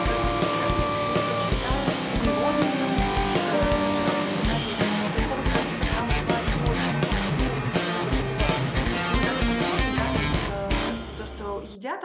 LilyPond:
<<
  \new Staff \with { instrumentName = "Transistor combo organ" } { \time 4/4 \key d \minor \tempo 4 = 163 <f' d''>8 <f' d''>8 d''2. | r2 d'4 g'4 | g'8 g'8 f'8 <bes d'>2 r8 | r1 |
r1 | r1 | r1 | r1 | }
  \new Staff \with { instrumentName = "Distorted electric guitar" } { \clef bass \time 4/4 \key d \minor <d, a, d>1 | <c g c'>1 | <g, d g>1 | d,16 d,16 r8 gis,8. d,16 d,16 d,8 f,8 d,16 r16 d,16~ |
d,16 r16 d16 d,16 d,8 d,16 d,16 d,16 f,8 d,8 g,8 d,16 | c16 c16 r8 f8. c16 c16 c8 d8 c16 r16 c16 | bes,16 f8 c'8. bes8 f8 c'8 c8 d8 | <d, a, d>16 r8. <d, a, d>8 r2 r8 | }
  \new DrumStaff \with { instrumentName = "Drums" } \drummode { \time 4/4 <hho bd>8 bd8 <hho sn>16 sn8 bd16 <hho bd>4 <hho sn>4 | <cymc bd>8 <bd sn>8 <hho sn>8. bd16 <hho bd>4 <hho sn>4 | <hho bd>8 <bd sn>8 <hho sn>16 sn8 bd16 <hho bd>4 <hho sn>4 | <cymc bd>4 <cymc sn>4 <cymc bd>8. bd16 <cymc sn>8. bd16 |
<cymc bd>8 bd8 <cymc sn>8 bd8 <cymc bd>4 <cymc sn>16 bd8. | <cymc bd>4 <cymc sn>4 <cymc bd>8. bd16 <cymc sn>8. bd16 | <cymc bd>8. bd16 <cymc sn>8 bd8 sn8 bd8 toml8 tomfh8 | <bd sn>4 <cymc bd>4 r4 r4 | }
>>